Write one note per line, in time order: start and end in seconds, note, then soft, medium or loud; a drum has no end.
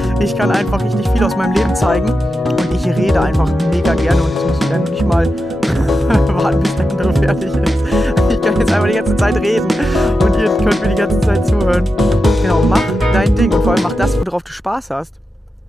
0.00 0.23 A#1 loud
0.00 0.51 A#2 medium
0.00 1.80 C#3 medium
0.00 0.11 F#3 medium
0.00 1.80 A#3 medium
0.00 0.32 C#4 medium
0.00 0.32 F#4 medium
0.00 3.06 F#4 medium
0.00 0.32 A#4 medium
0.00 0.33 C#5 medium
0.00 1.31 A#5 medium
0.00 closed hi-hat medium
0.16 closed hi-hat medium
0.29 muted clean electric guitar stroke soft
0.29 closed hi-hat medium
0.41 0.52 A#2 medium
0.41 0.49 A#3 medium
0.41 1.28 C#4 medium
0.41 1.28 F#4 medium
0.41 1.05 A#4 medium
0.41 1.06 C#5 medium
0.41 closed hi-hat soft
0.54 snare loud
0.54 closed hi-hat medium
0.67 0.77 A#1 medium
0.67 0.75 F#3 medium
0.67 closed hi-hat soft
0.80 0.99 A#2 medium
0.80 muted clean electric guitar stroke soft
0.80 closed hi-hat medium
0.93 1.00 G#3 medium
0.93 closed hi-hat soft
1.05 1.25 A#1 medium
1.05 1.18 A#4 medium
1.05 1.17 F#5 medium
1.05 kick medium
1.05 closed hi-hat medium
1.18 1.25 A#3 medium
1.18 1.30 G#5 medium
1.18 closed hi-hat soft
1.31 1.43 C#5 medium
1.31 1.43 A#5 medium
1.31 muted clean electric guitar stroke soft
1.31 closed hi-hat medium
1.43 1.51 A#3 medium
1.43 1.56 G#5 medium
1.43 closed hi-hat soft
1.56 1.75 C#2 loud
1.56 1.69 C#5 medium
1.56 1.69 A#5 medium
1.56 muted clean electric guitar stroke soft
1.56 snare loud
1.56 closed hi-hat medium
1.69 1.77 C#4 medium
1.69 1.94 A#4 soft
1.69 1.93 F#5 medium
1.69 closed hi-hat medium
1.82 2.01 B1 loud
1.82 2.54 B2 medium
1.82 4.08 D#3 medium
1.82 3.08 B3 medium
1.82 2.36 D#4 medium
1.82 1.89 D#4 medium
1.82 2.36 F#4 medium
1.82 2.36 B4 medium
1.82 1.88 D5 medium
1.82 kick medium
1.82 closed hi-hat medium
1.89 2.39 D#5 medium
1.95 closed hi-hat soft
2.07 2.26 B1 loud
2.07 2.15 B3 medium
2.07 closed hi-hat medium
2.20 closed hi-hat soft
2.33 muted clean electric guitar stroke soft
2.33 closed hi-hat medium
2.45 2.55 B2 loud
2.45 2.53 C#4 medium
2.45 3.07 D#4 medium
2.45 3.09 F#4 medium
2.45 3.09 B4 medium
2.45 3.09 D#5 medium
2.45 closed hi-hat soft
2.58 snare loud
2.58 closed hi-hat medium
2.71 2.80 B1 medium
2.71 2.78 B3 medium
2.71 closed hi-hat soft
2.83 3.02 B2 medium
2.83 muted clean electric guitar stroke soft
2.83 closed hi-hat medium
2.96 3.04 G#3 medium
2.96 closed hi-hat soft
3.08 3.18 D#2 loud
3.08 3.81 D#3 medium
3.08 4.10 C#4 medium
3.08 3.73 D#4 medium
3.08 3.74 G4 medium
3.08 4.10 G4 medium
3.08 3.74 A#4 medium
3.08 3.74 C#5 medium
3.08 kick medium
3.08 closed hi-hat medium
3.22 3.31 A#1 medium
3.22 3.29 F#3 medium
3.22 closed hi-hat soft
3.34 3.44 C#2 medium
3.34 muted clean electric guitar stroke soft
3.34 kick medium
3.34 closed hi-hat medium
3.47 3.57 D#2 medium
3.47 3.54 G3 medium
3.47 closed hi-hat soft
3.60 snare soft
3.60 closed hi-hat medium
3.72 3.82 D#2 medium
3.72 snare soft
3.72 closed hi-hat medium
3.84 3.95 B1 medium
3.84 3.92 A#3 medium
3.84 4.06 D#4 medium
3.84 4.07 G4 medium
3.84 4.07 A#4 medium
3.84 4.07 C#5 medium
3.84 snare medium
3.84 closed hi-hat medium
3.98 4.07 C2 medium
3.98 snare medium
3.98 closed hi-hat soft
4.09 4.30 C#2 loud
4.09 4.83 C#3 medium
4.09 8.13 C#3 medium
4.09 12.20 B3 medium
4.09 4.18 C#4 medium
4.09 4.32 E4 medium
4.09 8.13 E4 medium
4.09 4.32 G#4 medium
4.09 4.32 B4 medium
4.09 4.32 C#5 medium
4.09 kick loud
4.09 closed hi-hat medium
4.09 crash medium
4.23 closed hi-hat medium
4.35 5.22 E4 medium
4.35 5.22 G#4 medium
4.35 5.23 B4 medium
4.35 5.23 C#5 medium
4.35 muted clean electric guitar stroke soft
4.35 closed hi-hat medium
4.48 4.58 C#2 loud
4.48 4.56 B3 medium
4.48 closed hi-hat soft
4.61 4.80 C#3 loud
4.61 snare loud
4.61 closed hi-hat medium
4.74 4.81 F#3 medium
4.74 closed hi-hat soft
4.86 muted clean electric guitar stroke soft
4.86 closed hi-hat medium
4.99 5.09 C#2 medium
4.99 5.07 G#3 medium
4.99 closed hi-hat soft
5.12 5.31 E2 medium
5.12 kick medium
5.12 closed hi-hat medium
5.25 5.32 B3 medium
5.25 closed hi-hat soft
5.38 muted clean electric guitar stroke soft
5.38 closed hi-hat medium
5.50 5.58 B3 medium
5.50 closed hi-hat soft
5.63 muted clean electric guitar stroke soft
5.63 snare loud
5.63 closed hi-hat medium
5.75 5.85 B1 loud
5.75 5.83 C#4 medium
5.75 closed hi-hat medium
5.88 5.98 B1 loud
5.88 5.96 D#4 medium
5.88 6.10 E4 medium
5.88 6.10 G#4 medium
5.88 6.10 B4 medium
5.88 6.11 C#5 medium
5.88 open hi-hat medium
6.01 6.10 C2 medium
6.01 closed hi-hat soft
6.13 6.33 C#2 loud
6.13 6.86 C#3 medium
6.13 6.21 C#4 medium
6.13 6.35 E4 medium
6.13 6.35 G#4 medium
6.13 6.36 B4 medium
6.13 6.36 C#5 medium
6.13 kick loud
6.13 closed hi-hat medium
6.27 closed hi-hat medium
6.38 7.26 E4 medium
6.38 7.26 G#4 medium
6.38 7.26 B4 medium
6.38 7.26 C#5 medium
6.38 muted clean electric guitar stroke soft
6.38 closed hi-hat medium
6.52 6.62 C#2 loud
6.52 6.60 B3 medium
6.52 closed hi-hat soft
6.65 snare loud
6.65 closed hi-hat medium
6.77 6.87 D#2 medium
6.77 6.85 F#3 medium
6.77 closed hi-hat medium
6.90 muted clean electric guitar stroke soft
6.90 closed hi-hat medium
7.03 7.12 C#2 medium
7.03 7.10 G#3 medium
7.03 closed hi-hat soft
7.16 7.35 C#3 loud
7.16 kick medium
7.16 closed hi-hat medium
7.28 7.36 B3 medium
7.28 closed hi-hat soft
7.41 muted clean electric guitar stroke soft
7.41 closed hi-hat medium
7.54 7.63 C#2 medium
7.54 7.61 B3 medium
7.54 closed hi-hat soft
7.66 7.86 C#2 loud
7.66 snare loud
7.66 closed hi-hat medium
7.79 closed hi-hat medium
7.92 8.11 F1 medium
7.92 7.99 G#3 medium
7.92 8.13 E4 medium
7.92 8.14 G#4 medium
7.92 8.14 B4 medium
7.92 8.14 C#5 medium
7.92 open hi-hat medium
8.05 closed hi-hat soft
8.17 8.36 F#1 loud
8.17 12.20 E3 medium
8.17 8.25 F#3 medium
8.17 8.39 E4 medium
8.17 12.20 F#4 medium
8.17 8.39 F#4 medium
8.17 8.39 B4 medium
8.17 8.39 C#5 medium
8.17 kick loud
8.17 closed hi-hat medium
8.30 closed hi-hat medium
8.42 9.29 E4 medium
8.42 9.29 F#4 medium
8.42 9.30 B4 medium
8.42 9.30 C#5 medium
8.42 muted clean electric guitar stroke soft
8.42 closed hi-hat medium
8.55 8.65 F#1 loud
8.55 8.63 G#3 medium
8.55 closed hi-hat soft
8.68 8.87 F#2 loud
8.68 snare loud
8.68 closed hi-hat medium
8.81 8.88 F#3 medium
8.81 closed hi-hat medium
8.93 muted clean electric guitar stroke soft
8.93 closed hi-hat medium
9.06 9.16 F#1 medium
9.06 9.14 G#3 medium
9.06 closed hi-hat soft
9.19 9.38 B1 loud
9.19 kick medium
9.19 closed hi-hat medium
9.31 9.39 B3 medium
9.31 closed hi-hat soft
9.44 muted clean electric guitar stroke soft
9.44 closed hi-hat medium
9.57 9.64 B3 medium
9.57 closed hi-hat soft
9.70 muted clean electric guitar stroke soft
9.70 snare loud
9.70 closed hi-hat medium
9.82 9.92 E1 medium
9.82 9.90 C#4 medium
9.82 closed hi-hat medium
9.94 10.05 E1 medium
9.94 10.03 C#4 medium
9.94 10.17 E4 medium
9.94 10.17 F#4 medium
9.94 10.17 B4 medium
9.94 10.17 D#5 medium
9.94 open hi-hat medium
10.08 10.17 F1 medium
10.08 closed hi-hat soft
10.20 10.40 F#1 loud
10.20 10.28 F#3 medium
10.20 10.42 E4 medium
10.20 10.42 F#4 medium
10.20 10.42 B4 medium
10.20 10.43 C#5 loud
10.20 kick loud
10.20 closed hi-hat medium
10.33 closed hi-hat medium
10.45 11.32 E4 medium
10.45 11.33 F#4 medium
10.45 11.33 B4 medium
10.45 11.33 C#5 medium
10.45 muted clean electric guitar stroke soft
10.45 closed hi-hat medium
10.59 10.68 F#1 medium
10.59 10.66 G#3 medium
10.59 closed hi-hat soft
10.71 snare loud
10.71 closed hi-hat medium
10.84 10.94 G#1 medium
10.84 10.92 F#3 medium
10.84 closed hi-hat medium
10.97 muted clean electric guitar stroke soft
10.97 closed hi-hat medium
11.10 11.19 F#1 medium
11.10 11.17 G#3 medium
11.10 closed hi-hat soft
11.22 11.42 F#2 loud
11.22 kick medium
11.22 closed hi-hat medium
11.35 11.43 B3 medium
11.35 closed hi-hat soft
11.48 muted clean electric guitar stroke soft
11.48 kick medium
11.48 closed hi-hat medium
11.60 11.70 F#1 medium
11.60 11.68 B3 medium
11.60 closed hi-hat soft
11.73 11.92 F#1 loud
11.73 closed hi-hat medium
11.73 high tom medium
11.86 closed hi-hat medium
11.98 12.18 G1 medium
11.98 12.06 G#3 medium
11.98 12.20 E4 medium
11.98 12.20 F#4 medium
11.98 12.21 B4 medium
11.98 12.21 C#5 medium
11.98 mid tom medium
11.98 open hi-hat medium
12.12 closed hi-hat soft
12.12 floor tom medium
12.24 12.43 G#1 loud
12.24 12.96 G#2 medium
12.24 14.23 A#2 medium
12.24 14.23 B2 medium
12.24 12.32 G#3 medium
12.24 12.46 D#4 medium
12.24 12.46 G#4 medium
12.24 14.23 G#4 medium
12.24 12.46 A#4 medium
12.24 12.46 B4 loud
12.24 kick loud
12.24 closed hi-hat medium
12.24 crash medium
12.37 closed hi-hat medium
12.49 12.78 G#1 loud
12.49 13.36 D#4 medium
12.49 13.36 G#4 medium
12.49 13.36 A#4 medium
12.49 13.37 B4 medium
12.49 muted clean electric guitar stroke soft
12.49 closed hi-hat medium
12.62 12.70 A#3 medium
12.62 closed hi-hat soft
12.75 12.86 B3 medium
12.75 12.86 D#4 medium
12.75 12.86 A#4 medium
12.75 snare loud
12.75 closed hi-hat medium
12.75 tambourine medium
12.88 12.95 F#3 medium
12.88 closed hi-hat medium
13.00 13.19 A#1 medium
13.00 13.17 B3 medium
13.00 13.17 D#4 medium
13.00 13.17 A#4 medium
13.00 muted clean electric guitar stroke soft
13.00 closed hi-hat medium
13.13 13.21 G#3 medium
13.13 closed hi-hat soft
13.26 13.45 G#1 loud
13.26 kick medium
13.26 closed hi-hat medium
13.39 13.46 A#3 medium
13.39 closed hi-hat soft
13.51 13.70 F#1 medium
13.51 14.16 D#4 medium
13.51 14.16 G#4 medium
13.51 14.16 A#4 medium
13.51 14.17 B4 medium
13.51 muted clean electric guitar stroke soft
13.51 closed hi-hat medium
13.64 13.71 A#3 medium
13.64 closed hi-hat soft
13.77 muted clean electric guitar stroke soft
13.77 snare loud
13.77 closed hi-hat medium
13.77 tambourine medium
13.90 13.97 B3 medium
13.90 closed hi-hat medium
14.02 14.21 G1 medium
14.02 14.09 C#4 medium
14.02 open hi-hat medium
14.15 closed hi-hat soft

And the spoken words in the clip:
ich kann einfach richtig viel aus meinem Leben zeigen und ich rede einfach mega gerne und jetzt muss ich ja noch nicht mal warten, bis der andere fertig ist. Ich kann jetzt einfach die ganze Zeit reden und ihr könnt mir die ganze Zeit zuhören. Genau, mach dein Ding und vor allem mach das, worauf du Spaß hast.